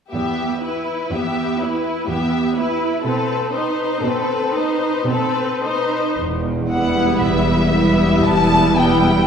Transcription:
0.12 E2 B3 G4 E5
0.63 E4 B4
1.11 E2 B3 G4 E5
1.61 E4 B4
2.08 E2 B3 G4 E5
2.56 E4 B4
3.04 B2 C4 A4 B4
3.53 D#4 B4 C5
4.03 B2 C4 A4 B4
4.55 D#4 B4 C5
5.08 B2 C4 A4 B4
5.63 D#4 B4 C5
6.17 E1 E2
6.70 G3 B3 E4 B4 F#5
7.23 E1 E2 E5
7.74 G3 B3 E4 B4
8.25 E1 E2 A5
8.78 G3 B3 E4 B4 G5

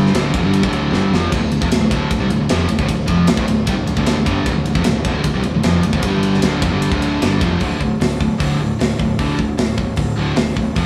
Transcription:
Already playing: G1 G2 D3 G3
0.06 snare
0.14 D1 D2 A2 D3, snare, ride
0.33 F1 F2 C3, kick, ride
0.43 G1 G2 D3 G3
0.54 ride
0.63 D1 D2 A2 D3, kick
0.73 ride
0.92 G1 G2 D3 G3, snare
1.12 F1 F2 C3 F3, snare
1.32 D1 D2 A2, kick, ride, crash
1.42 D1 D2 A2
1.52 D1 D2 A2, ride
1.61 F1 F2 C3, kick
1.70 D1 D2 A2, snare, ride
1.81 D1 D2 A2
1.91 D1 D2 A2 D3, kick, ride
2.11 D1 D2 A2, kick, ride
2.20 C2 C3 G3
2.30 D1 D2 A2, ride
2.40 D1 D2 A2
2.49 F1 F2 C3 F3, snare, ride
2.69 D1 D2 A2, ride
2.79 D1 D2 A2, kick
2.89 D1 D2 A2, kick, ride
3.08 F1 F2 C3 F3, kick, ride
3.27 D1 D2 A2, snare, ride
3.37 D1 D2 A2, kick
3.48 D1 D2 A2, ride
3.67 C2 C3 G3, kick, ride
3.77 D1 D2 A2
3.87 D1 D2 A2, ride
3.97 D1 D2 A2 D3, kick
4.06 snare, ride
4.17 D1 D2 A2
4.26 G1 G2 D3 G3, kick, ride
4.46 D1 D2 A2, kick, ride
4.55 D1 D2 A2
4.65 D1 D2 A2, ride
4.75 F1 F2 C3, kick
4.84 D1 D2 A2, snare, ride
4.95 D1 D2 A2
5.05 D1 D2 A2 D3, kick, ride
5.24 D1 D2 A2, kick, ride
5.34 C2 C3 G3
5.43 D1 D2 A2, ride
5.54 D1 D2 A2
5.63 F1 F2 C3 F3, snare, ride
5.83 D1 D2 A2, ride
5.93 D1 D2 A2, kick
6.02 G1 G2 D3 G3, kick, ride
6.06 G3
6.23 ride
6.34 snare
6.42 D1 D2 A2 D3, snare, ride
6.62 F1 F2 C3, kick, ride
6.73 G1 G2 D3 G3
6.82 ride
6.92 D1 D2 A2 D3, kick
7.02 ride
7.21 G1 G2 D3 G3, snare, ride
7.41 F1 F2 C3 F3, kick, ride
7.60 D1 D2 A2 D3, kick, open hi-hat
7.81 D1 D2 A2, kick
8.01 D1 D2 A2, snare, open hi-hat
8.20 D2 A2, kick
8.40 D1 D2 A2 D3, kick, open hi-hat
8.60 D1 D2 A2
8.80 D1 D2 A2, snare, open hi-hat
9.00 D1 D2 A2, kick
9.19 D1 D2 A2 D3, kick, open hi-hat
9.38 D1 D2 A2, kick
9.58 D1 D2 A2, snare, open hi-hat
9.78 D1 D2 A2, kick
9.96 D1 D2 A2, kick, open hi-hat
10.18 D1 D2 A2 D3
10.36 D1 D2 A2, snare, open hi-hat
10.57 D1 D2 A2, kick
10.76 F1 F2 C3 F3, kick, open hi-hat

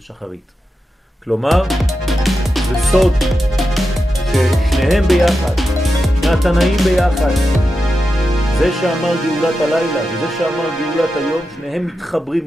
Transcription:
1.51 G#1 C3 F3 G#3 A#3 F4 A#4 C5 D#5 F5 G#5, kick, closed hi-hat
1.70 F5, snare, closed hi-hat
1.80 kick
1.89 D#5, closed hi-hat
2.08 snare, closed hi-hat
2.18 G5
2.27 snare, closed hi-hat
2.37 G#5
2.46 kick, closed hi-hat
2.56 G#5, snare
2.64 closed hi-hat
2.74 F5
2.83 F1 D#3 F4 G#4 C5 D#5 A#5, open hi-hat
2.93 D#5
3.02 F4 G#4 C5 D#5 G#5, kick, closed hi-hat
3.21 C5, snare, closed hi-hat
3.31 kick
3.40 closed hi-hat
3.58 F5, snare, closed hi-hat
3.77 D#5, snare, closed hi-hat
3.96 D#5, kick, closed hi-hat
4.15 C#5, closed hi-hat
4.34 F2 F4 G#4 C5 D#5 A#5, open hi-hat
4.52 C#2 C#3 E3 G#3 D#4 E4 G#4 C#5 D#5 E5 G#5, kick, closed hi-hat
4.72 E5, snare, closed hi-hat
4.80 G#3 E4 C#5 D#5, kick
4.91 D#5, closed hi-hat
5.10 snare, closed hi-hat
5.20 G5
5.29 snare, closed hi-hat
5.39 G#5
5.47 kick, closed hi-hat
5.57 G#5, snare
5.65 G#3 C#4 D#4 C5, closed hi-hat
5.76 D#5
5.85 A#1 D#3 A#3 C#4 D#4 A#4 C5 C#5 A#5, open hi-hat
5.95 C#5
6.03 A#1 G#3 C#4 D#4 A#4 C5 C#5 G#5, kick, closed hi-hat
6.23 A#4, snare, closed hi-hat
6.31 G#3 C#4 D#4, kick
6.35 C6
6.42 closed hi-hat
6.61 D#5, snare, closed hi-hat
6.79 C#5, snare, closed hi-hat
6.98 D#5, kick, closed hi-hat
7.07 G#3 C#4 D#4 C5
7.17 F5, closed hi-hat
7.26 G#3 C#4 D#4 C5
7.36 A#1 D#4 A#4 C5 C#5 A#5, open hi-hat
7.52 C3 F3 G#3 A#3 C4 D#4 F4 A#4 C5 D#5 G#5, kick, floor tom
7.58 A#4

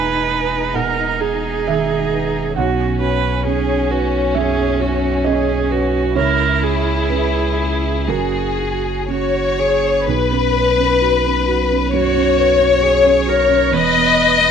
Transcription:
Already playing: E1 E2 D#4 G#4 B4 E5 G#5
0.30 B4
0.74 B2 A#4 F#5
1.20 G#4
1.67 D#3 E5
2.13 B4
2.56 B1 C#4 F#4 F#5
3.01 F#4 B4
3.45 C#4 G#4
3.90 F#4 B4
4.35 F#2 G#4 E5
4.80 F#4
5.24 C#4 G#4 D#5
5.70 F#4 B4
6.15 C#2 E4 A#4 C#5
6.62 E4 G#4
7.09 C#4 B4
7.59 G#4
8.08 F#1 F#2 F#4 G#4 A#4
8.59 F#4
9.08 C#4 F#4 C#5
9.58 G#4
10.08 B1 B4
10.31 C#4
10.54 B4
10.78 C#4
11.02 F#4
11.25 C#4
11.48 F#4
11.71 C#4
11.92 F#2 F#4 C#5
12.15 C#4
12.38 B4
12.60 C#4
12.82 F#4 G#4
13.04 C#4
13.26 F#4 A#4
13.49 C#4
13.71 E1 E2 B4 D#5
13.94 B3
14.17 B4
14.39 B3

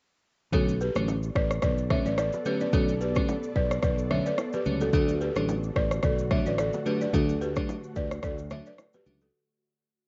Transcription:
0.52 B1 D3 F#3 A3 B3 C#4 F#4 A4 D5, kick, low conga, shaker
0.68 shaker
0.81 G4 B4, shaker
0.95 A1 D3 F#3 A3 C#4, cross-stick, shaker
1.08 high bongo, shaker
1.23 shaker
1.35 A1 B4 D5, kick, cross-stick, low bongo
1.51 cross-stick, shaker
1.62 B1 B4 D5, kick, cross-stick, low conga, shaker
1.78 shaker
1.90 D3 F#3 A3 C#4 C#5 E5, kick, cross-stick, low bongo, low conga
2.06 A1 B4 D5, shaker
2.18 B4 D5, cross-stick, high bongo, shaker
2.33 low bongo, shaker
2.45 D3 F#3 A3 C#4 G4 B4, shaker
2.61 B4 D5, high bongo, shaker
2.73 B1 D3 F#3 A3 C#4 F#4 A4, kick, low conga, shaker
2.89 shaker
3.01 G4 B4, shaker
3.15 D3 F#3 A3 C#4, kick, cross-stick, shaker
3.29 high bongo, shaker
3.43 shaker
3.56 B1 B4 D5, kick, low bongo
3.71 cross-stick, shaker
3.83 B1 B4 D5, kick, cross-stick, low conga, shaker
3.98 shaker
4.10 D3 F#3 A3 C#4 C#5 E5, cross-stick, low bongo, low conga
4.26 B4 D5, shaker
4.38 cross-stick, high bongo, shaker
4.53 G4 B4, low bongo, shaker
4.65 C#2 D3 F#3 A3 C#4, shaker
4.81 F#4 A4, high bongo, shaker
4.93 D2 D3 F#3 A3 D4 F#4 A4, kick, low conga, shaker
5.08 shaker
5.21 G4 B4, shaker
5.35 A1 D3 F#3 A3 D4, cross-stick, shaker
5.49 high bongo, shaker
5.63 shaker
5.76 A1 B4 D5, kick, cross-stick, low bongo
5.91 cross-stick, shaker
6.03 B1 A4 D5, kick, cross-stick, low conga, shaker
6.18 shaker
6.31 D3 F#3 A3 D4 C#5 E5, kick, cross-stick, low bongo, low conga
6.46 A1 B4 D5, shaker
6.58 A4 D5, cross-stick, high bongo, shaker
6.73 low bongo, shaker
6.86 D3 F#3 A3 D4 G4 B4, shaker
7.01 B4 D5, high bongo, shaker
7.13 D2 D3 F#3 A3 D4 F#4 A4, kick, low conga, shaker
7.29 shaker
7.41 G4 B4, shaker
7.56 D3 F#3 A3 D4, kick, cross-stick, shaker
7.69 high bongo, shaker
7.84 shaker
7.96 D2 B4 D5, kick, shaker
8.11 cross-stick, shaker
8.23 D2 A4 D5, kick, cross-stick, low conga, shaker
8.38 shaker
8.50 D3 F#3 A3 D4 C#5 E5, cross-stick, low bongo, low conga, shaker
8.66 B4 D5, shaker
8.78 cross-stick, high bongo, shaker
8.93 G4 B4, low bongo, shaker
9.06 C#2 D3 F#3 A3 D4, shaker
9.21 F#4 A4, high bongo, shaker

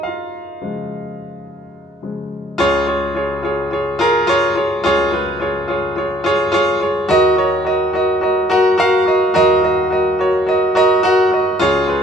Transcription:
Already playing: C#3 F3 G#3 D#4 D#5
0.03 F4 F5
0.61 C#3 F3 G#3
2.02 C#3 F3 G#3
2.58 C#2 C#3 F4 G#4 C#5
2.87 F4 G#4 C#5
3.15 F4 G#4 C#5
3.43 F4 G#4 C#5
3.71 F4 G#4 C#5
3.99 F4 G#4 A#4
4.27 F4 G#4 C#5
4.55 F4 G#4 C#5
4.84 C#2 C#3 F4 G#4 C#5
5.12 F4 G#4 B4
5.40 F4 G#4 C#5
5.68 F4 G#4 C#5
5.96 F4 G#4 C#5
6.24 F4 G#4 C#5
6.52 F4 G#4 C#5
6.80 F4 G#4 C#5
7.09 D#2 D#3 F#4 A#4 D#5
7.36 F#4 A#4 C#5
7.65 F#4 A#4 D#5
7.93 F#4 A#4 D#5
8.21 F#4 A#4 D#5
8.50 F#4 A#4 F#5
8.78 F#4 A#4 F5
9.06 F#4 A#4 D#5
9.34 D#2 D#3 F#4 A#4 D#5
9.62 F#4 A#4 D#5
9.90 F#4 A#4 D#5
10.19 F#4 A#4 C#5
10.47 F#4 A#4 D#5
10.75 F#4 A#4 D#5
11.03 F#4 A#4 F#5
11.32 F#4 A#4 D#5
11.59 C#2 C#3 F4 G#4 C#5
11.88 F4 G#4 B4

